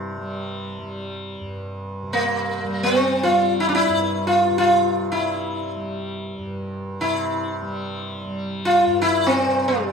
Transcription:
Already playing: tanpura G2 C3 G3, sitar E4
0.17 tanpura G3
0.78 tanpura G3
1.40 tanpura G2
2.02 tanpura C3
2.13 sitar A#3
2.64 tanpura G3
2.83 sitar C4
3.23 tanpura G3, sitar F4
3.60 sitar E4
3.69 sitar D4
3.75 sitar E4
3.89 tanpura G2
4.27 sitar F4
4.51 tanpura C3
4.58 sitar F4
5.12 tanpura G3, sitar E4
5.76 tanpura G3
6.38 tanpura G2
7.00 tanpura C3, sitar E4
7.62 tanpura G3
8.25 tanpura G3
8.65 sitar F4
8.86 tanpura G2
9.02 sitar E4
9.27 sitar C4
9.46 tanpura C3
9.68 sitar G3

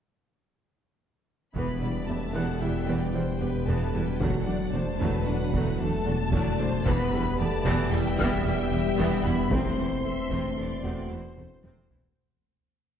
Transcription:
1.54 double bass section E1, detuned saw bass E1, cello section E2, synth pluck E3, viola section E3 B3, trombone section G3 B3, french horn section B3, violin section B4 B5, taiko
1.81 double bass section E1, cello section E2, viola section G3 E4, synth pluck G3, violin section D5
2.06 double bass section E1, cello section E2, french horn section A3, synth pluck B3, viola section B3 G4, violin section E5 A5
2.34 double bass section E1, cello section E2, viola section E3 B3, synth pluck E3, violin section F#5, grand piano F#6
2.61 double bass section E1, cello section E2, viola section G3 E4, french horn section G3, synth pluck E4, violin section E5 G5
2.88 double bass section E1, cello section E2, viola section E3 B3, synth pluck E3, violin section D5
3.13 double bass section E1, cello section E2, french horn section G3, viola section G3 E4, synth pluck G3, violin section C5 G5
3.40 double bass section E1, cello section E2, synth pluck G3, viola section B3 G4, violin section B4
3.67 double bass section E1, cello section E2, viola section E3 B3, synth pluck E3, french horn section A3, violin section A5
3.94 double bass section E1, cello section E2, viola section G3 E4, synth pluck G3
4.07 french horn section G3, violin section G5
4.20 double bass section E1, cello section E2, synth pluck D3, trombone section F#3 D4, viola section F#3 A3, french horn section F#3, violin section A4 F#5, taiko
4.46 double bass section E1, cello section E2, synth pluck F#3, viola section A3 D4, violin section D5
4.73 double bass section E1, cello section E2, synth pluck A3, french horn section A3, viola section D4 F#4, violin section C5 A5
5.00 double bass section E1, cello section E2, synth pluck D3, viola section F#3 A3, violin section B4, taiko
5.26 double bass section E1, cello section E2, french horn section F#3, viola section A3 D4, synth pluck D4, violin section F#5
5.53 double bass section E1, cello section E2, synth pluck D3, viola section F#3 A3, taiko
5.79 double bass section E1, cello section E2, synth pluck F#3, viola section A3 D4, french horn section A3, violin section A4 A5
6.06 double bass section E1, cello section E2, synth pluck F#3, viola section D4 F#4
6.32 double bass section E1, cello section E2, synth pluck D3, viola section F#3 A3, violin section D5, taiko
6.59 double bass section E1, cello section E2, synth pluck F#3, viola section A3 D4, violin section C5
6.85 double bass section E1, detuned saw bass E1, cello section E2, viola section E3 B3, synth pluck E3, trombone section G3 B3, french horn section B3, violin section B4 B5, taiko
7.12 double bass section E1, cello section E2, viola section G3 E4, synth pluck G3
7.39 double bass section E1, cello section E2, french horn section A3, viola section B3 G4, synth pluck B3, violin section D5 A5
7.66 double bass section E1, cello section E2, viola section E3 B3, synth pluck E3, taiko
7.92 double bass section E1, cello section E2, viola section G3 E4, french horn section G3, synth pluck E4, violin section E5 G5
8.18 double bass section E1, cello section E2, synth pluck E3, viola section E3 B3, taiko
8.45 double bass section E1, cello section E2, french horn section G3, viola section G3 E4, synth pluck G3, violin section G5
8.72 double bass section E1, cello section E2, synth pluck G3, viola section B3 G4, grand piano E5
8.98 double bass section E1, cello section E2, synth pluck E3, viola section E3 B3, taiko
9.24 double bass section E1, cello section E2, viola section G3 E4, synth pluck G3, french horn section B3, violin section B5
9.50 double bass section E1, cello section E2, viola section C3 C4, trombone section E3 A3, synth pluck A3, french horn section C4, violin section C5 C6, taiko
9.78 double bass section E1, cello section E2, viola section E3 E4, synth pluck C4
10.04 double bass section E1, cello section E2, viola section A3 A4, synth pluck E4, violin section E5
10.31 double bass section E1, cello section E2, viola section C3 C4, synth pluck A3, taiko
10.57 double bass section E1, cello section E2, viola section E3 E4, synth pluck A4, violin section D5, taiko low-mid
10.84 double bass section E1, cello section E2, viola section C3 C4, synth pluck A3, grand piano F#4 F#5, taiko
11.11 double bass section E1, cello section E2, viola section E3 E4, synth pluck C4, violin section C5
11.37 double bass section E1, cello section E2, viola section A3 A4, synth pluck C4, taiko low-mid
11.63 double bass section E1, cello section E2, viola section C3 C4, synth pluck A3, violin section C5, taiko high
11.90 double bass section E1, cello section E2, viola section E3 E4, synth pluck C4, taiko low

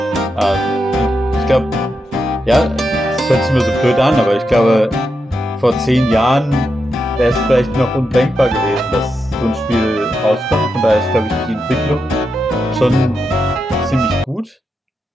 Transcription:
Already playing: upright bass G2, steel-string acoustic guitar C5
0.12 upright bass F2, steel-string acoustic guitar C3 G3, violin D#4
0.16 steel-string acoustic guitar A#3 D#4 G4 A#4
0.36 violin B3
0.41 steel-string acoustic guitar G4
0.53 upright bass G2, steel-string acoustic guitar D3 F3 B3 D4 G4
0.93 upright bass C2, steel-string acoustic guitar D3 F3 B3 D4 G4
1.33 upright bass D2, steel-string acoustic guitar D3 F3 B3 D4 G4
1.72 upright bass B1, steel-string acoustic guitar D3 F3 B3 D4 G4
1.97 muted upright bass stroke
2.12 upright bass C2, steel-string acoustic guitar C3 G3 A#3 D#4 G4
2.51 upright bass D2, steel-string acoustic guitar C3 G3 A#3 D#4 G4 A#4, violin D#4
2.77 violin G4, steel-string acoustic guitar D5
2.92 upright bass D#2, steel-string acoustic guitar C3 G3 A#3 D#4 G4
3.18 violin D#4, steel-string acoustic guitar C5
3.33 upright bass F2, steel-string acoustic guitar C3 G3 A#3 D#4 G4
3.58 violin F4, steel-string acoustic guitar C5
3.72 upright bass G2, steel-string acoustic guitar C3 F3 C4 D4 G4
3.97 muted upright bass stroke
4.12 upright bass A#2, steel-string acoustic guitar C3 F3 C4 D4
4.16 steel-string acoustic guitar G4
4.51 upright bass C3, steel-string acoustic guitar C3 F3 C4 D4 G4
4.91 steel-string acoustic guitar C3 F3 C4 D4 G4, upright bass D3
5.30 upright bass G2, steel-string acoustic guitar E3 B3 D4 G4
5.71 upright bass D2, steel-string acoustic guitar E3 B3 D4 G4
5.96 violin D5
6.11 upright bass E2, steel-string acoustic guitar E3 B3 D4 G4, violin E5
6.36 violin B4
6.51 upright bass D2, steel-string acoustic guitar E3 B3 D4 G4
6.92 upright bass C2, steel-string acoustic guitar C3 G3 B3 E4 G4
7.16 violin D5
7.31 upright bass A1, steel-string acoustic guitar C3, violin E5
7.35 steel-string acoustic guitar G3 B3 E4 G4
7.56 violin B4
7.72 upright bass G1, steel-string acoustic guitar C3 G3 B3 E4 G4
8.11 upright bass B1, steel-string acoustic guitar C3 G3 B3 E4 G4
8.36 violin G5
8.51 upright bass A1, steel-string acoustic guitar E3 G3 C4 E4, violin A5
8.55 steel-string acoustic guitar A4
8.76 violin E5
8.92 upright bass C2, steel-string acoustic guitar E3 G3 C4 E4 A4
9.31 upright bass D2, steel-string acoustic guitar E3 G3 C4 E4 A4
9.56 violin C#5
9.71 upright bass E2, steel-string acoustic guitar E3 G3 C4 E4 A4, violin D5
9.97 violin E5
10.11 upright bass B2, steel-string acoustic guitar B2 F#3 A3 D#4 F#4, violin D#5
10.37 violin G5
10.51 upright bass G2, steel-string acoustic guitar B2 F#3 A3 D#4 F#4, violin B5
10.77 violin G#5
10.90 upright bass F#2, steel-string acoustic guitar B2 F#3 A3 D#4 F#4, violin A5
11.18 violin G5
11.30 upright bass E2, steel-string acoustic guitar B2 F#3 A3 D#4 F#4, violin F#5
11.56 violin E5
11.70 upright bass D#2, steel-string acoustic guitar B2 D#3 F#3 A3 B3 D#4 F#4 A4, violin D#5
11.95 violin F#4
12.10 upright bass B1, steel-string acoustic guitar B2 D#3 F#3 A3 B3 D#4 F#4 A4, violin A4
12.33 violin C5
12.50 upright bass A1, steel-string acoustic guitar B2 D#3 F#3 A3 B3 D#4 F#4 A4, violin B4
12.75 violin D#4
12.90 upright bass G1, steel-string acoustic guitar B2 D#3 F#3 A3 B3 D#4 F#4 A4
13.15 violin D#5
13.30 upright bass F#1, steel-string acoustic guitar C#3 E3 F#3 A#3 C#4 E4 F#4 A#4, violin E5
13.56 violin G#4, muted upright bass stroke
13.69 upright bass E1, steel-string acoustic guitar C#3 E3 F#3 A#3 C#4 E4 F#4 A#4, violin C#5
13.95 violin E5
14.09 upright bass F#1, steel-string acoustic guitar C#3 E3 F#3 A#3 C#4 E4 F#4 A#4, violin D#5

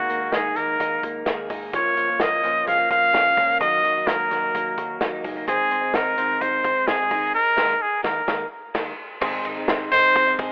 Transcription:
Already playing: clean electric guitar D#3 G#3 A#3 D#4, trumpet F#4
0.10 fingered electric bass D#2, clean electric guitar A#3, closed hi-hat
0.20 clean electric guitar G#3 A#3 D#4
0.32 fingered electric bass D#2, clean electric guitar D#4, trumpet G#4, snare, closed hi-hat
0.55 fingered electric bass D#2, clean electric guitar D#3 G#3 A#3 D#4, trumpet A#4, closed hi-hat
0.80 fingered electric bass D#2, clean electric guitar D#4, kick, closed hi-hat
1.03 fingered electric bass D#2, clean electric guitar A#3, kick, closed hi-hat
1.26 fingered electric bass D#2, clean electric guitar D#3 G#3 A#3 D#4 G#4, snare, closed hi-hat
1.49 fingered electric bass G#1, clean electric guitar D#3 G#3 A#3 D#4, kick, open hi-hat
1.73 fingered electric bass A#1, clean electric guitar A#2 F3 A#3 C#4, trumpet C#5, kick, closed hi-hat
1.97 fingered electric bass A#1, clean electric guitar F3, closed hi-hat
2.08 clean electric guitar F3 A#3 C#4
2.20 fingered electric bass A#1, clean electric guitar A#3, trumpet D#5, snare, closed hi-hat
2.43 fingered electric bass A#1, clean electric guitar A#2 F3 A#3 C#4, closed hi-hat
2.67 fingered electric bass A#1, clean electric guitar G#3, trumpet F5, kick, closed hi-hat
2.78 clean electric guitar A#3
2.90 fingered electric bass A#1, clean electric guitar F3, trumpet F5, kick, closed hi-hat
3.13 fingered electric bass A#1, clean electric guitar A#2 F3 A#3 C#4, snare, closed hi-hat
3.37 fingered electric bass C#2, clean electric guitar A#2 F3 A#3 C#4, kick, open hi-hat
3.61 fingered electric bass D#2, clean electric guitar D#3 F#3 A#3 D#4, trumpet D#5, kick, closed hi-hat
3.84 fingered electric bass D#2, clean electric guitar F#3, closed hi-hat
3.95 clean electric guitar F#3 A#3 D#4
4.07 fingered electric bass D#2, clean electric guitar A#3, trumpet A#4, snare, closed hi-hat
4.30 fingered electric bass D#2, clean electric guitar D#3 F#3 A#3 D#4, snare, closed hi-hat
4.55 fingered electric bass D#2, clean electric guitar A#3, kick, closed hi-hat
4.78 fingered electric bass D#2, clean electric guitar F#3, kick, closed hi-hat
5.00 fingered electric bass D#2, clean electric guitar D#3 F#3 A#3 D#4, snare, closed hi-hat
5.23 fingered electric bass F#1, clean electric guitar D#3 F#3 G#3 A#3 D#4, kick, open hi-hat
5.37 clean electric guitar A#3
5.47 fingered electric bass G#1, clean electric guitar G#2 D#3 G#3 C4 D#4, trumpet G#4, kick, closed hi-hat
5.71 fingered electric bass G#1, clean electric guitar C4, closed hi-hat
5.81 clean electric guitar G#3 C4 D#4
5.94 fingered electric bass G#1, clean electric guitar D#4, trumpet A#4, snare, closed hi-hat
6.17 fingered electric bass G#1, clean electric guitar D#3 G#3 C4 D#4, closed hi-hat
6.41 fingered electric bass G#1, clean electric guitar D#4, trumpet C5, kick, closed hi-hat
6.64 fingered electric bass G#1, clean electric guitar C4, kick, closed hi-hat
6.87 fingered electric bass G#1, clean electric guitar D#3 G#3 C4 D#4 G#4, trumpet G#4, snare, closed hi-hat
7.11 fingered electric bass C#2, clean electric guitar D#3 G#3 C4 D#4, kick, open hi-hat
7.35 trumpet A#4
7.57 fingered electric bass D#2, clean electric guitar G#3 A#3 D#4, kick, snare, crash
7.82 trumpet G#4
8.03 fingered electric bass D#2, clean electric guitar D#3 G#3 A#3 D#4, trumpet A#4, kick, snare
8.27 fingered electric bass D#2, clean electric guitar D#3 G#3 A#3 D#4, kick, snare
8.75 fingered electric bass D#2, clean electric guitar D#3 G#3 A#3 D#4, kick, snare, crash
9.21 fingered electric bass G#1, clean electric guitar G#2 D#3 G#3 C4 D#4 G#4, kick, crash
9.45 fingered electric bass G#1, clean electric guitar D#4, ride
9.56 clean electric guitar G#3 C4 D#4
9.68 fingered electric bass G#1, clean electric guitar C4, snare, ride
9.92 fingered electric bass G#1, clean electric guitar D#4, trumpet C5, snare, ride
10.16 fingered electric bass G#1, clean electric guitar C4, kick, ride
10.27 clean electric guitar G#3 C4 D#4
10.38 fingered electric bass G#1, clean electric guitar D#3 G#3 C4 D#4 G#4, kick, ride

